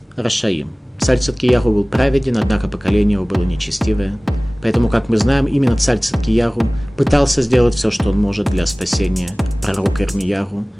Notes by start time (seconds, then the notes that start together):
1.02 kick
1.49 kick
1.95 kick
2.42 kick
2.88 kick
3.35 kick
3.81 kick
4.28 kick
4.74 kick
5.21 kick
5.67 kick
6.14 kick
6.60 kick
7.07 kick
7.53 kick
8.00 kick
8.46 kick, closed hi-hat
8.58 closed hi-hat
8.69 open hi-hat
8.81 closed hi-hat
8.93 kick, closed hi-hat
9.04 closed hi-hat
9.16 open hi-hat
9.28 closed hi-hat
9.39 kick, closed hi-hat
9.51 closed hi-hat
9.62 open hi-hat
9.74 closed hi-hat
9.86 kick, closed hi-hat
9.97 closed hi-hat
10.09 open hi-hat
10.21 closed hi-hat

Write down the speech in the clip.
рашаим. Царь Циткияху был праведен, однако поколение его было нечестивое. Поэтому, как мы знаем, именно царь Циткияру пытался сделать все, что он может для спасения пророка Ирмияру